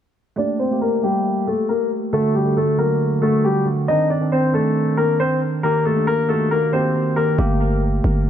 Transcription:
0.36 tine electric piano A3 A#3 G4, grand piano D4 D5
0.59 grand piano C4 C5
0.71 tine electric piano A3 A#3 G4
0.81 grand piano A#3 A#4
1.02 grand piano G3 G4, tine electric piano A3 A#3 G4
1.47 grand piano A3 A4
1.69 grand piano A#3 A#4
2.13 tine electric piano D3 A3 F#4, grand piano A3 A4
2.35 grand piano G3 G4
2.45 tine electric piano D3 A3 A4
2.57 grand piano A3 A4
2.77 tine electric piano D3 F#3 F#4, grand piano A#3 A#4
3.22 tine electric piano D3 A3 F#4, grand piano A3 A4
3.45 grand piano G3 G4
3.65 tine electric piano D3 A3 F#4
3.88 tine electric piano D#3 C4 D4, grand piano D#4 D#5
4.10 grand piano D4 D5
4.21 tine electric piano D#3 C4 D4
4.32 grand piano C4 C5
4.52 tine electric piano D#3 C4 D4, grand piano A3 A4
4.97 grand piano A#3 A#4
5.20 grand piano C4 C5
5.63 tine electric piano D#3 A#3 G4, grand piano A#3 A#4
5.85 grand piano A3 A4
5.95 tine electric piano D#3 A#3 D4
6.07 grand piano A#3 A#4
6.28 tine electric piano D#3 A#3 F#4, grand piano A3 A4
6.51 grand piano A#3 A#4
6.72 tine electric piano D#3 A#3 G4, grand piano C4 C5
7.16 tine electric piano D#3 A#3 G4, grand piano A#3 A#4
7.38 808-style bass G1, tine electric piano A3 A#3 G4
8.04 808-style bass G1

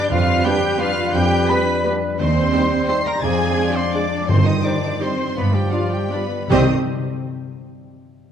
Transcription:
Already playing: harp G2 D3 D4 G4 B4 D5, cello section D4
0.01 harp G3, violin section G6
0.09 harp F2, double bass section F2, bassoon G3, cello section F4, oboe B4, violin section F5 F6, flute F5
0.18 harp F3
0.27 harp G3
0.36 harp D4
0.44 french horn section G3 D4, viola section B3 G4, cello section G4, harp B4, trumpet B4, violin section G5 G6, flute G5
0.53 harp G4
0.62 harp D5
0.71 harp B5
0.79 french horn section G3 D4, viola section B3 G4, cello section F4, harp G4, trumpet B4, violin section F5 F6, flute F5
0.89 harp B4
0.98 harp D4
1.05 harp G3
1.13 harp F2, double bass section F2, cello section G4, violin section G5 G6, flute G5
1.22 harp F3
1.30 harp G3
1.39 harp D4
1.47 french horn section G3 D4, viola section B3 G4, cello section B4, trumpet B4, violin section B5 B6, flute B5
1.58 harp G4
1.66 harp D5
1.84 french horn section G3 D4, viola section B3 G4, harp G4, trumpet B4
1.94 harp B4
2.01 harp D4
2.10 harp G3
2.18 double bass section D#2, harp D#3, bassoon G3, cello section C4, violin section C5 C6, flute C5, oboe C5
2.27 harp G3
2.35 harp D#4
2.44 harp C5
2.53 french horn section G3 D#4, viola section C4 G4, harp G4, trumpet C5
2.63 harp D#5
2.81 harp G5
2.87 french horn section G3 D#4, viola section C4 G4, cello section C5, trumpet C5, harp D#5, violin section C6 C7, flute C6
2.98 harp G4
3.05 cello section A#4, harp C5, violin section A#5 A#6, flute A#5
3.15 harp D#4
3.21 harp F2, double bass section F2, bassoon F3, cello section G#4, oboe D5, flute G#5, violin section G#5 G#6
3.31 harp F3
3.40 harp G#3
3.50 harp D4
3.56 french horn section G#3 D4, viola section D4 G#4, trumpet D5, harp D5
3.68 harp G#4
3.75 cello section C4, violin section C5 C6, flute C5, harp D5
3.86 harp D6
3.93 french horn section G#3 D4, cello section D4, viola section D4 G#4, harp G#4, flute D5, trumpet D5, violin section D5 D6
4.04 harp D5
4.12 harp D4
4.21 harp G#3
4.28 harp G2, double bass section G2, timpani G2, bassoon D#3, cello section C4, flute C5, violin section C5 C6, oboe C5
4.37 harp D#3
4.45 harp G3, cello section D#4, flute D#5, violin section D#5 D#6
4.55 harp D#4
4.63 french horn section G3 D#4, cello section D4, viola section D#4 G4, harp C5, trumpet C5, flute D5, violin section D5 D6
4.74 harp G4
4.83 harp D#5
4.93 harp C6
5.00 french horn section G3 D#4, cello section C4, viola section D#4 G4, harp G4, trumpet C5, violin section C5 C6, flute C5
5.11 harp C5
5.19 harp D#4
5.28 harp G3
5.36 harp G2, double bass section G2, bassoon F3, cello section B3, flute B4, violin section B4 B5, oboe D5
5.45 harp D3
5.53 cello section G3, harp G3, flute G4, violin section G4 G5
5.63 harp F4
5.71 cello section F3, french horn section G3 F4, viola section D4 F4, violin section F4 F5, flute F4, trumpet D5, harp D5
5.83 harp G4
5.91 cello section G3, violin section G4 G5, flute G4, harp F5
6.02 harp D6
6.11 french horn section G3 F4, cello section B3, viola section D4 F4, harp G4, violin section B4 B5, flute B4, trumpet D5
6.22 harp D5
6.32 harp F4
6.41 harp G3
6.47 harp C3 G3 C4, timpani C3, cello section D#3, french horn section G3 G4, viola section C4 G4, trumpet C5, violin section D#5, flute D#5
6.51 double bass section C2, bassoon G3, harp G4 C5 G5, oboe C5, violin section D#6

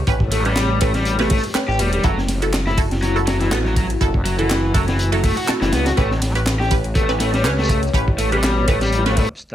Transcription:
Already playing: analog synth pad A3 G4 B4 C#5
0.07 analog synth bass A1, synth stab C#4 G4 B4, kick, closed hi-hat
0.20 kick
0.32 overdriven electric guitar A3, closed hi-hat, ride
0.45 overdriven electric guitar G3, synth stab C#4 G4 B4, closed hi-hat
0.56 snare, clap, closed hi-hat
0.81 overdriven electric guitar A3, synth stab C#4 G4 B4, kick, closed hi-hat, ride
0.94 overdriven electric guitar G3, snare, closed hi-hat
1.05 closed hi-hat
1.19 overdriven electric guitar A3, synth stab C#4 G4 B4, snare, ride
1.30 overdriven electric guitar A3, kick, closed hi-hat, open hi-hat, ride
1.44 closed hi-hat
1.55 synth stab C#4 G4 B4, snare, clap, closed hi-hat
1.68 analog synth bass A1, overdriven electric guitar G4
1.79 analog synth bass E1, overdriven electric guitar G3, closed hi-hat, ride
1.93 overdriven electric guitar G3, closed hi-hat
2.04 analog synth bass F#1, overdriven electric guitar F#3, synth stab E4 F#4 A4, analog synth pad E4 F#4, kick, closed hi-hat
2.18 snare
2.29 snare, closed hi-hat, ride
2.42 synth stab E4 F#4 A4, closed hi-hat
2.53 snare, clap, closed hi-hat
2.67 overdriven electric guitar E4, snare
2.78 synth stab E4 F#4 A4, kick, closed hi-hat, ride
2.91 snare, closed hi-hat
3.03 overdriven electric guitar F#3, snare, closed hi-hat
3.16 synth stab E4 F#4 A4, closed hi-hat
3.27 overdriven electric guitar F#3, snare, closed hi-hat, ride
3.40 overdriven electric guitar E3, snare, closed hi-hat
3.51 analog synth bass A1, overdriven electric guitar B3, synth stab E4 F#4 A4, snare, clap, closed hi-hat
3.65 overdriven electric guitar F#3, snare
3.76 overdriven electric guitar F#3, kick, closed hi-hat, ride
3.90 closed hi-hat
4.01 analog synth bass F#1, synth stab E4 F#4 A4, kick, closed hi-hat
4.14 kick
4.25 overdriven electric guitar F#3, closed hi-hat, ride
4.39 overdriven electric guitar E3, synth stab E4 F#4 A4, closed hi-hat
4.50 snare, clap, closed hi-hat
4.74 overdriven electric guitar F#3, synth stab E4 F#4 A4, kick, closed hi-hat, ride
4.88 overdriven electric guitar E3, snare, closed hi-hat
4.99 closed hi-hat
5.12 overdriven electric guitar F#3, synth stab E4 F#4 A4, ride
5.23 overdriven electric guitar A3, kick, closed hi-hat, open hi-hat, ride
5.37 overdriven electric guitar F#4, closed hi-hat
5.48 synth stab E4 F#4 A4, snare, clap, closed hi-hat
5.61 analog synth bass F#1, overdriven electric guitar E3, snare, closed hi-hat
5.72 analog synth bass C#2, overdriven electric guitar B3, snare, closed hi-hat, ride
5.86 overdriven electric guitar F#4, snare, closed hi-hat
5.97 analog synth bass A1, analog synth pad A3 G4 B4 C#5, overdriven electric guitar A3, synth stab C#4 G4 B4, kick, closed hi-hat
6.11 snare
6.22 snare, closed hi-hat, ride
6.35 synth stab C#4 G4 B4, closed hi-hat
6.46 snare, clap, closed hi-hat
6.60 overdriven electric guitar G4, snare
6.71 synth stab C#4 G4 B4, kick, closed hi-hat, ride
6.84 closed hi-hat
6.95 overdriven electric guitar A3, kick, closed hi-hat
7.09 synth stab C#4 G4 B4, snare
7.20 overdriven electric guitar A3, snare, closed hi-hat, ride
7.34 overdriven electric guitar G3, snare, closed hi-hat
7.44 analog synth bass C#2, overdriven electric guitar C#4, synth stab C#4 G4 B4, snare, clap, closed hi-hat
7.58 overdriven electric guitar A3, snare
7.69 overdriven electric guitar A3, kick, closed hi-hat, ride
7.83 closed hi-hat
7.93 analog synth bass A1, synth stab C#4 G4 B4, kick, closed hi-hat
8.08 kick
8.18 overdriven electric guitar A3, closed hi-hat, ride
8.32 overdriven electric guitar G3, synth stab C#4 G4 B4, closed hi-hat
8.43 snare, clap, closed hi-hat
8.68 overdriven electric guitar A3, synth stab C#4 G4 B4, kick, closed hi-hat, ride
8.81 overdriven electric guitar G3, snare, closed hi-hat
8.93 closed hi-hat
9.06 overdriven electric guitar A3, synth stab C#4 G4 B4, snare, ride
9.17 overdriven electric guitar A3, kick, closed hi-hat, open hi-hat, ride

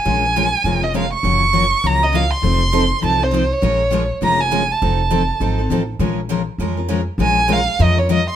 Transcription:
Already playing: violin G#5
0.06 upright bass A#1, steel-string acoustic guitar F3 G#3 C#4 F4 A#4
0.36 steel-string acoustic guitar F3 G#3 C#4 F4 A#4
0.64 upright bass F1, steel-string acoustic guitar F3 G#3 C#4 F4 A#4
0.82 steel-string acoustic guitar C#4 F4 A#4, violin D#5
0.94 steel-string acoustic guitar F3 G#3 C#4 F4 A#4, violin F5
1.14 violin C#6
1.23 upright bass F#1, steel-string acoustic guitar C#3 F3 F#3 A#3 C#4 F4 F#4 A#4
1.53 steel-string acoustic guitar C#3 F3 F#3 A#3 C#4 F4 F#4 A#4
1.84 upright bass C#2, steel-string acoustic guitar C#3 F3 F#3 A#3 C#4 F4 F#4 A#4, violin A#5
2.01 steel-string acoustic guitar A#3 C#4 F#4, violin D#5
2.12 steel-string acoustic guitar C#3 F3 F#3 A#3 C#4 F4 F#4 A#4, violin F5
2.31 violin C6
2.42 upright bass F1, steel-string acoustic guitar F3 C4 D#4 A4
2.72 steel-string acoustic guitar F3 C4 D#4 A4
3.01 upright bass C2, steel-string acoustic guitar F3 C4 D#4 A4
3.05 violin A5
3.19 steel-string acoustic guitar C4 D#4 A4
3.23 violin C5
3.31 steel-string acoustic guitar F3 C4 D#4 A4
3.52 violin C#5
3.62 upright bass A#1, steel-string acoustic guitar F3 G#3 C#4 F4 A#4
3.90 steel-string acoustic guitar F3 G#3 C#4 F4 A#4
4.21 upright bass F1, steel-string acoustic guitar F3 G#3 C#4 F4 A#4, violin A#5
4.38 steel-string acoustic guitar C#4 F4 A#4, violin G#5
4.52 steel-string acoustic guitar F3 G#3 C#4 F4 A#4
4.72 violin A5
4.81 upright bass F1, steel-string acoustic guitar F3 C4 D#4 A4
5.11 steel-string acoustic guitar F3 C4 D#4 A4
5.40 upright bass G#1, steel-string acoustic guitar F3 C4 D#4 A4
5.58 steel-string acoustic guitar C4 D#4 A4
5.70 upright bass A1, steel-string acoustic guitar F3 C4 D#4 A4
5.99 upright bass A#1, steel-string acoustic guitar F3 G#3 C#4 F4 A#4
6.30 steel-string acoustic guitar F3 G#3 C#4 F4 A#4
6.58 upright bass F2, steel-string acoustic guitar F3 G#3 C#4 F4 A#4
6.77 steel-string acoustic guitar C#4 F4 A#4
6.90 steel-string acoustic guitar F3 G#3 C#4 F4 A#4
7.18 upright bass A#1, steel-string acoustic guitar F3 G#3 C#4 F4 A#4
7.22 violin G#5
7.49 steel-string acoustic guitar F3 G#3 C#4 F4 A#4, violin F5
7.79 upright bass F2, steel-string acoustic guitar F3 G#3 C#4 F4 A#4, violin D#5
7.95 steel-string acoustic guitar C#4 F4 A#4, violin C#5
8.09 steel-string acoustic guitar F3 G#3 C#4 F4 A#4, violin D#5
8.30 violin C6

